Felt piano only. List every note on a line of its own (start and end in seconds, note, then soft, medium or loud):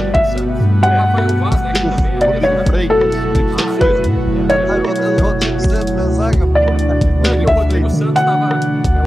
0.00 0.10 D5 medium
0.14 0.36 E5 medium
0.83 2.16 F#5 loud
2.21 2.43 D5 medium
2.43 2.65 C#5 medium
2.90 3.77 A4 medium
3.81 4.03 B4 medium
4.49 6.29 C#5 loud
6.55 7.43 D5 medium
7.47 7.69 E5 medium
8.16 9.05 F#5 loud